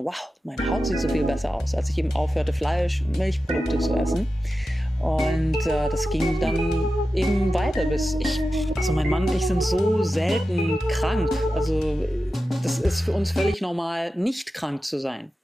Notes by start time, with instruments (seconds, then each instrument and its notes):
0.57 tonewheel organ F#1 A#3 C4 D#4 G4, ride
0.92 tonewheel organ B3 C#4 E4 G#4
1.09 hi-hat pedal, ride
1.60 tonewheel organ C#2, ride
2.11 hi-hat pedal, ride
2.47 ride
2.62 tonewheel organ C#2, ride
3.14 hi-hat pedal, ride
3.48 tonewheel organ C#2 B3 D#4 E4 G#4, ride
3.64 tonewheel organ G#1, ride
4.16 hi-hat pedal, ride
4.51 ride
4.67 tonewheel organ B1, ride
5.18 tonewheel organ F#4, snare, hi-hat pedal, ride
5.53 tonewheel organ A4, ride
5.69 tonewheel organ F#1, ride
6.06 tonewheel organ G#4
6.20 tonewheel organ F#4, snare, hi-hat pedal, ride
6.47 tonewheel organ G4
6.56 tonewheel organ G#4, ride
6.70 tonewheel organ B1, ride
7.22 tonewheel organ F#4, snare, hi-hat pedal, ride
7.58 ride
7.73 tonewheel organ F#1 D#4, ride
8.24 tonewheel organ D#4, snare, hi-hat pedal, ride
8.75 tonewheel organ B1 F#4, ride
9.05 tonewheel organ F4
9.10 tonewheel organ F#4
9.27 snare, hi-hat pedal, ride
9.61 tonewheel organ A4
9.78 tonewheel organ F#2, ride
10.13 snare
10.29 tonewheel organ B4, snare, hi-hat pedal, ride
10.58 tonewheel organ G#4
10.68 tonewheel organ A4
10.80 tonewheel organ B1, ride
11.31 tonewheel organ A1, snare, hi-hat pedal, ride
11.66 ride
11.81 tonewheel organ F#1, ride
12.33 tonewheel organ B2, snare, hi-hat pedal
12.51 snare
12.67 snare
12.84 tonewheel organ E2, kick, crash
13.36 tonewheel organ G4, snare, hi-hat pedal, ride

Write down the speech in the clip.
wow, meine Haut sieht so viel besser aus, als ich eben aufhörte, Fleisch und Milchprodukte zu essen. Und äh, das ging dann eben weiter bis ich, also mein Mann und ich sind so selten krank. Also das ist für uns völlig normal, nicht krank zu sein.